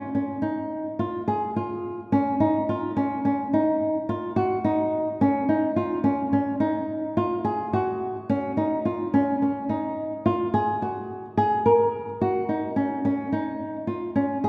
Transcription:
0, 0, Header, 1, 2, 480
1, 0, Start_track
1, 0, Tempo, 560224
1, 1817, Time_signature, 11, 3, 24, 8
1, 12409, End_track
2, 0, Start_track
2, 0, Title_t, "Nylon-string guitar"
2, 0, Program_c, 0, 24
2, 126, Note_on_c, 0, 61, 63
2, 314, Note_off_c, 0, 61, 0
2, 359, Note_on_c, 0, 63, 67
2, 734, Note_off_c, 0, 63, 0
2, 850, Note_on_c, 0, 65, 67
2, 1037, Note_off_c, 0, 65, 0
2, 1094, Note_on_c, 0, 68, 73
2, 1279, Note_off_c, 0, 68, 0
2, 1340, Note_on_c, 0, 65, 71
2, 1708, Note_off_c, 0, 65, 0
2, 1819, Note_on_c, 0, 61, 82
2, 2003, Note_off_c, 0, 61, 0
2, 2058, Note_on_c, 0, 63, 71
2, 2243, Note_off_c, 0, 63, 0
2, 2306, Note_on_c, 0, 65, 66
2, 2488, Note_off_c, 0, 65, 0
2, 2541, Note_on_c, 0, 61, 75
2, 2725, Note_off_c, 0, 61, 0
2, 2784, Note_on_c, 0, 61, 71
2, 2967, Note_off_c, 0, 61, 0
2, 3028, Note_on_c, 0, 63, 69
2, 3394, Note_off_c, 0, 63, 0
2, 3504, Note_on_c, 0, 65, 70
2, 3687, Note_off_c, 0, 65, 0
2, 3737, Note_on_c, 0, 66, 68
2, 3923, Note_off_c, 0, 66, 0
2, 3979, Note_on_c, 0, 63, 77
2, 4349, Note_off_c, 0, 63, 0
2, 4465, Note_on_c, 0, 61, 83
2, 4648, Note_off_c, 0, 61, 0
2, 4701, Note_on_c, 0, 63, 66
2, 4885, Note_off_c, 0, 63, 0
2, 4938, Note_on_c, 0, 65, 64
2, 5123, Note_off_c, 0, 65, 0
2, 5174, Note_on_c, 0, 61, 76
2, 5361, Note_off_c, 0, 61, 0
2, 5421, Note_on_c, 0, 61, 71
2, 5605, Note_off_c, 0, 61, 0
2, 5656, Note_on_c, 0, 63, 73
2, 6026, Note_off_c, 0, 63, 0
2, 6143, Note_on_c, 0, 65, 74
2, 6326, Note_off_c, 0, 65, 0
2, 6379, Note_on_c, 0, 68, 72
2, 6564, Note_off_c, 0, 68, 0
2, 6626, Note_on_c, 0, 66, 77
2, 6992, Note_off_c, 0, 66, 0
2, 7107, Note_on_c, 0, 61, 89
2, 7288, Note_off_c, 0, 61, 0
2, 7344, Note_on_c, 0, 63, 72
2, 7526, Note_off_c, 0, 63, 0
2, 7586, Note_on_c, 0, 65, 70
2, 7767, Note_off_c, 0, 65, 0
2, 7828, Note_on_c, 0, 61, 77
2, 8009, Note_off_c, 0, 61, 0
2, 8072, Note_on_c, 0, 61, 65
2, 8251, Note_off_c, 0, 61, 0
2, 8306, Note_on_c, 0, 63, 71
2, 8671, Note_off_c, 0, 63, 0
2, 8788, Note_on_c, 0, 65, 73
2, 8968, Note_off_c, 0, 65, 0
2, 9029, Note_on_c, 0, 68, 73
2, 9209, Note_off_c, 0, 68, 0
2, 9272, Note_on_c, 0, 66, 68
2, 9635, Note_off_c, 0, 66, 0
2, 9746, Note_on_c, 0, 68, 75
2, 9927, Note_off_c, 0, 68, 0
2, 9987, Note_on_c, 0, 70, 63
2, 10351, Note_off_c, 0, 70, 0
2, 10465, Note_on_c, 0, 66, 73
2, 10646, Note_off_c, 0, 66, 0
2, 10700, Note_on_c, 0, 63, 60
2, 10883, Note_off_c, 0, 63, 0
2, 10934, Note_on_c, 0, 61, 66
2, 11119, Note_off_c, 0, 61, 0
2, 11180, Note_on_c, 0, 61, 74
2, 11363, Note_off_c, 0, 61, 0
2, 11416, Note_on_c, 0, 63, 68
2, 11784, Note_off_c, 0, 63, 0
2, 11886, Note_on_c, 0, 65, 65
2, 12074, Note_off_c, 0, 65, 0
2, 12128, Note_on_c, 0, 61, 66
2, 12315, Note_off_c, 0, 61, 0
2, 12372, Note_on_c, 0, 68, 83
2, 12409, Note_off_c, 0, 68, 0
2, 12409, End_track
0, 0, End_of_file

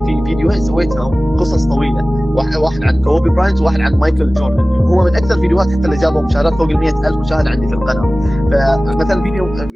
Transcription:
0, 0, Header, 1, 4, 480
1, 0, Start_track
1, 0, Tempo, 431655
1, 1251, Time_signature, 4, 2, 24, 8
1, 10785, End_track
2, 0, Start_track
2, 0, Title_t, "Clean electric guitar"
2, 0, Program_c, 0, 27
2, 0, Note_on_c, 0, 68, 68
2, 971, Note_off_c, 0, 68, 0
2, 1010, Note_on_c, 0, 72, 81
2, 1239, Note_off_c, 0, 72, 0
2, 1250, Note_on_c, 0, 70, 104
2, 1927, Note_off_c, 0, 70, 0
2, 1967, Note_on_c, 0, 68, 82
2, 3125, Note_off_c, 0, 68, 0
2, 3404, Note_on_c, 0, 72, 78
2, 3635, Note_off_c, 0, 72, 0
2, 3652, Note_on_c, 0, 70, 66
2, 4807, Note_off_c, 0, 70, 0
2, 4850, Note_on_c, 0, 74, 76
2, 5079, Note_off_c, 0, 74, 0
2, 5096, Note_on_c, 0, 72, 98
2, 5770, Note_off_c, 0, 72, 0
2, 5813, Note_on_c, 0, 70, 81
2, 6489, Note_off_c, 0, 70, 0
2, 6537, Note_on_c, 0, 67, 84
2, 6750, Note_off_c, 0, 67, 0
2, 6764, Note_on_c, 0, 67, 72
2, 6995, Note_off_c, 0, 67, 0
2, 7246, Note_on_c, 0, 70, 82
2, 7476, Note_off_c, 0, 70, 0
2, 7498, Note_on_c, 0, 68, 68
2, 8650, Note_off_c, 0, 68, 0
2, 8689, Note_on_c, 0, 72, 87
2, 8918, Note_off_c, 0, 72, 0
2, 8931, Note_on_c, 0, 70, 101
2, 9608, Note_off_c, 0, 70, 0
2, 9647, Note_on_c, 0, 68, 85
2, 10785, Note_off_c, 0, 68, 0
2, 10785, End_track
3, 0, Start_track
3, 0, Title_t, "Ambient pad"
3, 0, Program_c, 1, 92
3, 0, Note_on_c, 1, 48, 77
3, 0, Note_on_c, 1, 51, 73
3, 0, Note_on_c, 1, 56, 72
3, 0, Note_on_c, 1, 58, 73
3, 0, Note_on_c, 1, 63, 84
3, 3132, Note_off_c, 1, 56, 0
3, 3173, Note_on_c, 1, 55, 73
3, 6966, Note_off_c, 1, 48, 0
3, 6966, Note_off_c, 1, 51, 0
3, 6966, Note_off_c, 1, 58, 0
3, 6966, Note_off_c, 1, 63, 0
3, 6973, Note_off_c, 1, 55, 0
3, 7010, Note_on_c, 1, 48, 79
3, 7010, Note_on_c, 1, 51, 71
3, 7010, Note_on_c, 1, 56, 68
3, 7010, Note_on_c, 1, 58, 70
3, 7010, Note_on_c, 1, 63, 86
3, 10785, Note_off_c, 1, 48, 0
3, 10785, Note_off_c, 1, 51, 0
3, 10785, Note_off_c, 1, 56, 0
3, 10785, Note_off_c, 1, 58, 0
3, 10785, Note_off_c, 1, 63, 0
3, 10785, End_track
4, 0, Start_track
4, 0, Title_t, "808-style bass"
4, 0, Program_c, 2, 38
4, 0, Note_on_c, 2, 32, 105
4, 502, Note_off_c, 2, 32, 0
4, 531, Note_on_c, 2, 32, 107
4, 1222, Note_off_c, 2, 32, 0
4, 1251, Note_on_c, 2, 32, 109
4, 1482, Note_off_c, 2, 32, 0
4, 1491, Note_on_c, 2, 32, 94
4, 1721, Note_off_c, 2, 32, 0
4, 1731, Note_on_c, 2, 32, 107
4, 3126, Note_off_c, 2, 32, 0
4, 3172, Note_on_c, 2, 36, 108
4, 3632, Note_off_c, 2, 36, 0
4, 3651, Note_on_c, 2, 36, 99
4, 4342, Note_off_c, 2, 36, 0
4, 4371, Note_on_c, 2, 36, 103
4, 5062, Note_off_c, 2, 36, 0
4, 5091, Note_on_c, 2, 36, 108
4, 5321, Note_off_c, 2, 36, 0
4, 5331, Note_on_c, 2, 39, 98
4, 5561, Note_off_c, 2, 39, 0
4, 5571, Note_on_c, 2, 36, 102
4, 6966, Note_off_c, 2, 36, 0
4, 7011, Note_on_c, 2, 32, 109
4, 7472, Note_off_c, 2, 32, 0
4, 7491, Note_on_c, 2, 32, 103
4, 8182, Note_off_c, 2, 32, 0
4, 8211, Note_on_c, 2, 32, 100
4, 8902, Note_off_c, 2, 32, 0
4, 8931, Note_on_c, 2, 32, 107
4, 9161, Note_off_c, 2, 32, 0
4, 9172, Note_on_c, 2, 32, 94
4, 9402, Note_off_c, 2, 32, 0
4, 9411, Note_on_c, 2, 32, 103
4, 10785, Note_off_c, 2, 32, 0
4, 10785, End_track
0, 0, End_of_file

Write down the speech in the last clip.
في فيديوهين سويتهم قصص طويلة. واحد عن كوبي براينت وواحد عن مايكل جوردن. وهو من أكثر فيديوهات حتى اللي جابوا مشاهدات فوق ال ألف مشاهدة عندي في القناة. فمثلا فيديو